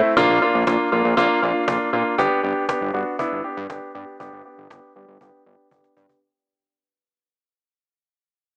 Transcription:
0.00 0.12 A3 medium
0.00 0.12 C4 medium
0.00 0.12 E4 medium
0.17 0.27 A#1 loud
0.17 0.37 A#3 loud
0.17 0.37 D4 loud
0.17 0.37 F4 loud
0.17 cajon bass loud
0.30 0.40 A#1 medium
0.42 0.62 A#3 medium
0.42 0.62 D4 medium
0.42 0.62 F4 medium
0.55 0.65 A#1 loud
0.67 0.77 A#1 loud
0.67 0.87 A#3 medium
0.67 0.87 D4 medium
0.67 0.87 F4 medium
0.67 cajon bass loud
0.67 cajon slap loud
0.92 1.03 A#1 medium
0.92 1.13 A#3 medium
0.92 1.13 D4 medium
0.92 1.13 F4 medium
1.05 1.15 A#1 loud
1.17 1.28 A#1 loud
1.17 1.38 A#3 loud
1.17 1.38 D4 loud
1.17 1.38 F4 loud
1.17 cajon bass loud
1.42 1.53 A#1 loud
1.42 1.63 A#3 medium
1.42 1.63 D4 medium
1.42 1.63 F4 medium
1.68 1.78 A#1 loud
1.68 1.88 A#3 medium
1.68 1.88 D4 medium
1.68 1.88 F4 medium
1.68 cajon bass loud
1.68 cajon slap loud
1.93 2.03 A#2 medium
1.93 2.13 A#3 medium
1.93 2.13 D4 medium
1.93 2.13 F4 medium
2.18 2.28 G1 loud
2.18 2.39 B3 loud
2.18 2.39 D4 medium
2.18 2.39 G4 loud
2.18 cajon bass loud
2.43 2.54 G1 loud
2.43 2.64 B3 medium
2.43 2.64 D4 medium
2.43 2.64 G4 medium
2.69 2.89 B3 medium
2.69 2.89 D4 medium
2.69 2.89 G4 medium
2.69 cajon bass loud
2.69 cajon slap loud
2.81 2.92 G1 loud
2.94 3.04 G1 medium
2.94 3.14 B3 medium
2.94 3.14 D4 medium
2.94 3.14 F#4 medium
3.19 3.39 B3 loud
3.19 3.39 D4 loud
3.19 3.39 E4 loud
3.19 cajon bass loud
3.32 3.42 G1 medium
3.44 3.65 B3 medium
3.44 3.65 D4 medium
3.44 3.65 G4 medium
3.57 3.67 G2 loud
3.69 3.80 G1 loud
3.69 3.90 B3 medium
3.69 3.90 D4 medium
3.69 3.90 G4 medium
3.69 cajon bass loud
3.69 cajon slap loud
3.95 4.05 G2 loud
3.95 4.15 B3 medium
3.95 4.15 D4 medium
3.95 4.15 G4 medium
4.20 4.30 G1 loud
4.20 4.40 B3 loud
4.20 4.40 D4 medium
4.20 4.40 G4 loud
4.20 cajon bass loud
4.33 4.43 G1 loud
4.45 4.66 B3 medium
4.45 4.66 D4 medium
4.45 4.66 G4 medium
4.58 4.68 G1 loud
4.70 4.81 G1 loud
4.70 4.91 B3 medium
4.70 4.91 D4 medium
4.70 4.91 G4 medium
4.70 cajon bass loud
4.70 cajon slap loud
4.96 5.06 G1 medium
4.96 5.16 B3 medium
4.96 5.16 D4 medium
4.96 5.16 G4 medium
5.08 5.18 G1 medium
5.21 5.31 G1 loud
5.21 5.41 B3 loud
5.21 5.41 D4 medium
5.21 5.41 G4 loud
5.21 cajon bass loud
5.46 5.56 G1 loud
5.46 5.66 B3 medium
5.46 5.66 D4 medium
5.46 5.66 G4 medium
5.71 5.81 G1 loud
5.71 5.92 B3 medium
5.71 5.92 D4 medium
5.71 5.92 G4 medium
5.71 cajon bass loud
5.71 cajon slap medium
5.84 cajon slap medium
5.96 6.07 G2 medium
5.96 6.17 B3 medium
5.96 6.17 D4 medium
5.96 6.17 G4 medium
5.96 cajon bass medium
6.09 cajon bass medium

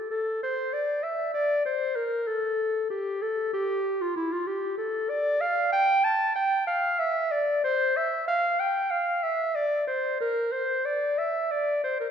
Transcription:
0.00 0.10 A4 medium
0.11 0.41 A4 medium
0.43 0.75 C5 medium
0.73 1.05 D5 medium
1.03 1.33 E5 medium
1.34 1.64 D5 medium
1.65 1.97 C5 medium
1.96 2.29 A#4 medium
2.27 2.90 A4 medium
2.90 3.23 G4 medium
3.22 3.53 A4 loud
3.54 4.03 G4 medium
4.01 4.15 F4 medium
4.16 4.34 E4 medium
4.32 4.48 F4 medium
4.47 4.77 G4 medium
4.77 5.11 A4 medium
5.10 5.42 D5 loud
5.41 5.72 F5 loud
5.72 6.06 G5 loud
6.04 6.35 A5 loud
6.36 6.66 G5 medium
6.67 7.01 F5 loud
6.99 7.33 E5 loud
7.31 7.63 D5 medium
7.64 7.98 C5 loud
7.96 8.27 E5 medium
8.28 8.61 F5 loud
8.60 8.92 G5 medium
8.91 9.25 F5 loud
9.23 9.57 E5 loud
9.55 9.87 D5 medium
9.87 10.20 C5 medium
10.21 10.54 A#4 loud
10.52 10.87 C5 medium
10.85 11.20 D5 loud
11.18 11.52 E5 medium
11.51 11.83 D5 medium
11.84 12.00 C5 medium
12.00 12.08 A#4 medium

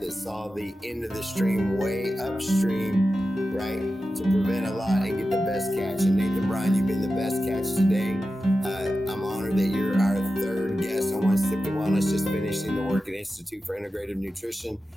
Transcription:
0.00 0.60 G3 soft
0.00 0.59 D#4 soft
0.09 1.11 D4 soft
0.60 1.11 D#4 soft
1.10 2.88 C3 medium
1.35 2.26 G3 medium
1.58 2.03 G4 medium
1.81 2.17 D#5 medium
2.04 3.36 G4 medium
2.26 3.60 D#4 medium
2.47 2.92 G3 medium
2.69 3.12 C4 soft
2.93 4.23 G3 medium
3.13 4.43 C4 soft
3.37 3.79 G4 medium
3.59 4.67 D#5 medium
3.81 4.67 G4 medium
4.02 4.67 D#4 medium
4.24 4.67 G3 medium
4.44 4.66 C4 medium
4.65 6.40 C3 medium
4.86 5.97 G3 medium
5.10 5.53 G4 medium
5.31 5.68 F5 medium
5.54 6.86 G4 medium
5.77 7.11 F4 medium
5.98 6.63 G3 medium
6.20 7.55 C4 medium
6.42 8.19 C3 medium
6.64 7.75 G3 medium
6.87 7.30 G4 medium
7.10 8.24 F5 medium
7.32 8.24 G4 medium
7.54 8.24 F4 medium
7.77 8.23 G3 medium
8.00 8.24 C4 medium
8.22 9.89 C3 medium
8.43 9.50 G3 medium
8.65 9.07 G4 medium
8.86 9.22 D#5 medium
9.08 10.35 G4 medium
9.30 10.57 D#4 medium
9.51 9.92 G3 medium
9.73 10.14 C4 medium
9.93 11.20 G3 medium
10.15 11.42 C4 medium
10.36 10.77 G4 medium
10.57 11.63 D#5 medium
10.78 11.63 G4 medium
11.00 11.64 D#4 medium
11.22 11.64 G3 medium
11.43 11.64 C4 medium
11.65 13.00 D#3 medium
11.85 12.88 G3 medium
12.06 12.47 G4 medium
12.26 12.60 C5 loud
12.48 13.00 G4 medium
12.68 13.00 C4 medium
12.89 13.00 G3 medium

